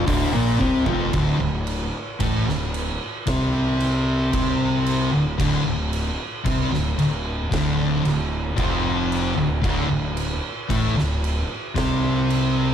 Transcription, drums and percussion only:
0.07 kick, open hi-hat
0.61 kick
0.86 floor tom
1.13 kick, crash
1.67 crash
2.20 kick, crash
2.49 snare
2.74 crash
3.27 kick, snare, crash
3.80 crash
4.33 kick, crash
4.86 crash
5.40 kick, crash
5.93 crash
6.46 kick, crash
6.74 snare
6.99 crash
7.52 kick, snare, crash
8.05 crash
8.58 kick, crash
9.12 crash
9.64 kick, crash
10.17 crash
10.70 kick, crash
10.98 snare
11.24 crash
11.76 kick, snare, crash
12.30 crash

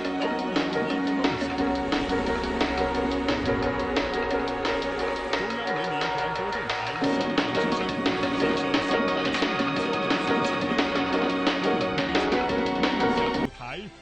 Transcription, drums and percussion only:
0.05 cross-stick, closed hi-hat
0.22 closed hi-hat
0.31 cross-stick, high conga
0.39 closed hi-hat
0.56 snare, closed hi-hat
0.73 closed hi-hat
0.81 high conga
0.90 cross-stick, closed hi-hat
1.07 closed hi-hat
1.24 snare, closed hi-hat
1.33 cross-stick
1.41 closed hi-hat, high conga
1.50 cross-stick
1.58 closed hi-hat
1.67 cross-stick, high conga
1.75 closed hi-hat
1.92 snare, closed hi-hat
2.09 closed hi-hat
2.18 high conga
2.26 closed hi-hat, high conga
2.35 cross-stick
2.44 closed hi-hat
2.53 high conga
2.61 snare, closed hi-hat
2.78 cross-stick, closed hi-hat
2.95 closed hi-hat
3.04 high conga
3.11 closed hi-hat
3.29 snare, closed hi-hat
3.46 closed hi-hat
3.54 high conga
3.62 cross-stick, closed hi-hat
3.79 closed hi-hat
3.96 snare, closed hi-hat
4.06 cross-stick
4.14 closed hi-hat, high conga
4.23 cross-stick
4.31 closed hi-hat
4.39 cross-stick, high conga
4.48 closed hi-hat
4.65 snare, closed hi-hat
4.82 closed hi-hat
4.91 high conga
4.99 closed hi-hat, high conga
5.08 cross-stick
5.16 closed hi-hat
5.26 high conga
5.33 snare, closed hi-hat
5.50 cross-stick, closed hi-hat
5.67 closed hi-hat
5.76 cross-stick, high conga
5.84 closed hi-hat
6.01 snare, closed hi-hat
6.18 closed hi-hat
6.26 high conga
6.35 cross-stick, closed hi-hat
6.53 closed hi-hat
6.70 snare, closed hi-hat
6.79 cross-stick
6.87 closed hi-hat, high conga
6.96 cross-stick
7.04 kick, closed hi-hat, ride
7.11 ride, high conga
7.21 kick, closed hi-hat, ride
7.30 ride
7.38 snare, closed hi-hat, ride
7.55 snare, closed hi-hat, ride
7.63 high conga
7.71 closed hi-hat, ride, high conga
7.81 cross-stick
7.89 kick, closed hi-hat, ride
7.98 high conga
8.06 snare, closed hi-hat, ride
8.15 snare
8.23 cross-stick, snare, closed hi-hat, ride
8.32 snare
8.40 closed hi-hat, ride
8.49 snare, high conga
8.57 closed hi-hat, ride
8.74 snare, closed hi-hat, ride
8.91 snare, closed hi-hat, ride
8.99 high conga
9.08 cross-stick, closed hi-hat, ride
9.17 snare
9.25 kick, snare, closed hi-hat, ride
9.34 snare, ride
9.42 snare, closed hi-hat, ride
9.59 snare, closed hi-hat, ride, high conga
9.68 cross-stick
9.76 kick, closed hi-hat, ride
9.85 ride, high conga
9.93 kick, closed hi-hat, ride
10.03 ride
10.10 snare, closed hi-hat, ride
10.27 snare, closed hi-hat, ride
10.36 high conga
10.44 closed hi-hat, ride, high conga
10.53 cross-stick
10.61 kick, closed hi-hat, ride
10.71 high conga
10.78 snare, closed hi-hat, ride
10.88 snare
10.95 cross-stick, snare, closed hi-hat, ride
11.05 snare
11.13 closed hi-hat, ride
11.22 snare, high conga
11.30 closed hi-hat, ride
11.47 snare, closed hi-hat, ride
11.64 closed hi-hat, ride
11.72 high conga
11.81 cross-stick, closed hi-hat, ride
11.98 kick, snare, closed hi-hat, ride
12.07 snare
12.15 snare, closed hi-hat, ride
12.31 snare, closed hi-hat, ride, high conga
12.41 cross-stick
12.49 kick, closed hi-hat, ride
12.58 ride, high conga
12.66 kick, closed hi-hat, ride
12.75 ride
12.83 snare, closed hi-hat, ride
13.00 snare, closed hi-hat, ride
13.09 high conga
13.17 closed hi-hat, ride, high conga
13.26 cross-stick
13.34 kick, closed hi-hat, ride

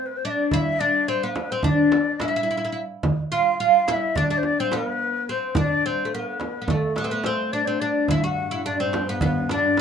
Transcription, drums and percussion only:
0.51 frame drum, darbuka dum
1.08 darbuka ka
1.36 darbuka tek, frame drum
1.63 frame drum, darbuka dum
1.92 darbuka tek, frame drum
2.20 darbuka tek, frame drum
2.35 darbuka ka
3.03 frame drum, darbuka dum
3.61 darbuka ka
3.88 darbuka tek, frame drum
4.16 frame drum, darbuka dum
4.43 frame drum
4.72 darbuka tek, frame drum
4.87 darbuka ka
5.55 frame drum, darbuka dum
6.40 darbuka tek, frame drum
6.68 frame drum, darbuka dum
6.96 darbuka tek, frame drum
7.24 darbuka tek, frame drum
7.52 darbuka ka
8.08 darbuka dum, frame drum
8.93 darbuka tek, frame drum
9.21 darbuka dum, frame drum
9.49 darbuka tek, frame drum
9.77 darbuka tek, frame drum

